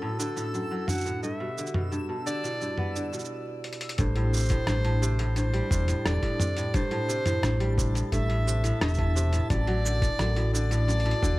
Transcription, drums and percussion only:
0.20 shaker medium
0.37 shaker soft
0.54 shaker soft
0.88 mid tom medium
0.88 shaker medium
0.92 shaker medium
0.94 shaker soft
0.98 shaker soft
1.00 shaker soft
1.03 shaker soft
1.06 shaker soft
1.23 shaker soft
1.58 shaker medium
1.67 shaker soft
1.74 mid tom medium
1.92 shaker soft
2.27 shaker medium
2.44 shaker soft
2.61 shaker soft
2.78 mid tom soft
2.96 shaker medium
3.13 shaker soft
3.19 shaker soft
3.25 shaker soft
3.64 closed hi-hat soft
3.73 closed hi-hat medium
3.81 closed hi-hat medium
3.89 closed hi-hat medium
3.98 kick loud
3.98 closed hi-hat medium
3.98 shaker soft
4.16 closed hi-hat soft
4.34 shaker medium
4.36 shaker medium
4.39 shaker medium
4.42 shaker soft
4.45 shaker soft
4.48 kick loud
4.48 closed hi-hat soft
4.48 shaker soft
4.51 shaker soft
4.67 cross-stick loud
4.67 closed hi-hat medium
4.67 shaker soft
4.85 closed hi-hat soft
5.03 shaker medium
5.19 closed hi-hat soft
5.36 closed hi-hat medium
5.36 shaker soft
5.54 closed hi-hat soft
5.71 kick loud
5.71 shaker medium
5.88 closed hi-hat soft
5.88 shaker soft
6.06 cross-stick loud
6.06 closed hi-hat medium
6.06 shaker soft
6.23 kick medium
6.23 closed hi-hat soft
6.40 mid tom medium
6.40 shaker medium
6.57 closed hi-hat soft
6.57 shaker soft
6.74 kick loud
6.74 closed hi-hat medium
6.74 shaker soft
6.91 closed hi-hat soft
7.09 shaker medium
7.26 closed hi-hat soft
7.26 mid tom medium
7.26 shaker soft
7.43 cross-stick loud
7.43 closed hi-hat medium
7.43 shaker soft
7.60 closed hi-hat soft
7.78 kick loud
7.78 shaker medium
7.95 closed hi-hat soft
7.95 shaker soft
8.12 kick medium
8.12 closed hi-hat medium
8.12 shaker soft
8.30 closed hi-hat soft
8.48 shaker medium
8.64 closed hi-hat soft
8.64 shaker soft
8.81 cross-stick loud
8.81 closed hi-hat medium
8.81 shaker soft
8.88 shaker soft
8.94 shaker soft
8.98 kick loud
8.98 closed hi-hat soft
9.17 shaker medium
9.33 closed hi-hat soft
9.33 shaker soft
9.50 kick loud
9.50 closed hi-hat medium
9.50 shaker soft
9.67 closed hi-hat soft
9.86 shaker medium
10.02 kick loud
10.02 closed hi-hat soft
10.02 shaker soft
10.19 cross-stick medium
10.19 closed hi-hat medium
10.19 shaker soft
10.36 closed hi-hat soft
10.55 shaker medium
10.71 closed hi-hat soft
10.71 shaker medium
10.88 closed hi-hat soft
10.88 shaker soft
11.00 closed hi-hat soft
11.06 closed hi-hat soft
11.11 closed hi-hat soft
11.23 kick loud
11.23 shaker medium

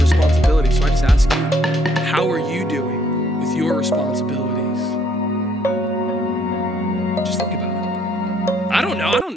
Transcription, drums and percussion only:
0.00 closed hi-hat medium
0.12 cross-stick loud
0.22 closed hi-hat medium
0.29 closed hi-hat medium
0.36 closed hi-hat soft
0.44 kick loud
0.44 closed hi-hat medium
0.65 closed hi-hat soft
0.71 closed hi-hat medium
0.76 closed hi-hat medium
0.82 closed hi-hat medium
0.87 closed hi-hat medium
1.09 kick loud
1.09 closed hi-hat medium
1.30 clap loud
1.30 closed hi-hat medium
1.52 closed hi-hat medium
1.64 cross-stick loud
1.74 closed hi-hat medium
1.86 cross-stick medium
1.96 cross-stick loud
1.96 closed hi-hat medium

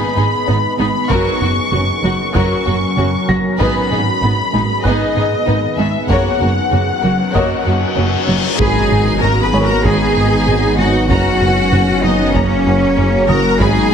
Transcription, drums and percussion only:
1.10 taiko medium
2.35 taiko medium
3.60 taiko medium
4.85 taiko medium
6.10 taiko medium
7.35 taiko medium
8.60 taiko medium
9.84 taiko medium
11.09 taiko medium
11.72 taiko low-mid medium
12.35 taiko medium
13.28 taiko low-mid soft
13.60 taiko medium

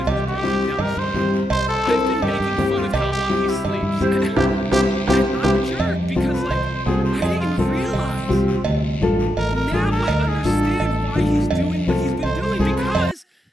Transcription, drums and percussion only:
0.07 cowbell loud
0.07 low conga medium
0.07 long guiro medium
0.43 high conga medium
0.43 short guiro medium
0.62 short guiro medium
0.79 cowbell medium
0.79 low conga medium
0.79 long guiro medium
1.15 high conga medium
1.15 low conga medium
1.15 short guiro medium
1.34 short guiro medium
1.50 cowbell loud
1.87 high conga medium
1.87 short guiro medium
2.05 short guiro medium
2.22 cowbell medium
2.22 low conga medium
2.22 long guiro medium
2.58 high conga medium
2.58 low conga medium
2.58 low timbale medium
2.58 short guiro medium
2.77 short guiro medium
2.94 cowbell loud
2.94 long guiro medium
3.30 high conga medium
3.30 short guiro medium
3.48 short guiro medium
3.65 cowbell medium
3.65 low conga medium
3.65 long guiro medium
3.84 high conga medium
4.01 high conga medium
4.01 low conga medium
4.01 short guiro medium
4.19 short guiro medium
4.36 high conga loud
4.36 high timbale loud
4.36 long guiro medium
4.71 high conga medium
4.71 high timbale medium
4.71 long guiro medium
5.07 high conga loud
5.07 high timbale loud
5.07 long guiro medium
5.44 high conga medium
5.44 high timbale medium
5.44 long guiro loud
5.79 cowbell loud
5.79 low conga medium
5.79 long guiro medium
6.15 high conga medium
6.15 short guiro medium
6.34 short guiro medium
6.51 cowbell medium
6.51 low conga medium
6.51 long guiro medium
6.86 high conga medium
6.86 low timbale medium
6.86 short guiro medium
7.05 short guiro medium
7.22 cowbell loud
7.22 long guiro medium
7.58 high conga medium
7.58 short guiro medium
7.77 short guiro medium
7.93 cowbell medium
7.93 low conga medium
7.93 long guiro medium
8.12 high conga medium
8.30 high conga medium
8.30 low conga medium
8.30 short guiro medium
8.48 short guiro medium
8.65 cowbell loud
8.65 long guiro medium
9.02 high conga medium
9.02 short guiro medium
9.19 short guiro medium
9.37 cowbell medium
9.37 low conga medium
9.37 long guiro medium
9.73 high conga medium
9.73 short guiro medium
9.92 short guiro medium
10.08 cowbell loud
10.08 long guiro medium
10.43 high conga medium
10.43 short guiro medium
10.62 short guiro medium
10.80 cowbell medium
10.80 low conga medium
10.80 long guiro medium
11.15 high conga medium
11.15 low conga medium
11.15 short guiro medium
11.34 short guiro medium
11.51 cowbell loud
11.51 low conga medium
11.51 long guiro medium
11.88 high conga medium
11.88 short guiro medium
12.05 short guiro medium
12.23 cowbell medium
12.23 low conga medium
12.23 long guiro medium
12.42 high conga medium
12.60 high conga medium
12.60 low conga medium
12.60 short guiro medium
12.77 short guiro medium
12.94 cowbell loud
12.94 long guiro medium

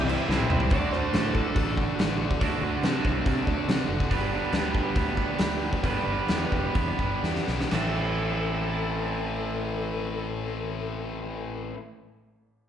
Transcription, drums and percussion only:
0.09 crash medium
0.31 snare medium
0.40 high tom medium
0.50 mid tom loud
0.60 floor tom medium
0.70 kick loud
0.70 open hi-hat soft
0.92 snare soft
1.14 snare loud
1.14 open hi-hat soft
1.35 kick medium
1.56 kick loud
1.56 open hi-hat soft
1.77 kick medium
1.99 snare loud
1.99 open hi-hat medium
2.31 kick medium
2.41 kick medium
2.41 open hi-hat soft
2.83 snare loud
2.83 open hi-hat soft
3.05 kick medium
3.26 kick medium
3.26 open hi-hat soft
3.47 kick medium
3.69 snare loud
3.69 open hi-hat soft
4.00 kick medium
4.11 kick medium
4.11 open hi-hat soft
4.53 snare medium
4.53 open hi-hat soft
4.75 kick medium
4.96 kick medium
4.96 open hi-hat soft
5.17 kick medium
5.39 snare loud
5.39 open hi-hat soft
5.73 kick medium
5.84 kick medium
5.84 open hi-hat soft
6.28 snare medium
6.28 open hi-hat soft
6.52 kick medium
6.75 kick medium
6.75 open hi-hat soft
6.99 kick medium
7.24 snare soft
7.36 snare medium
7.48 snare medium
7.60 snare medium
7.71 snare medium
7.71 crash medium

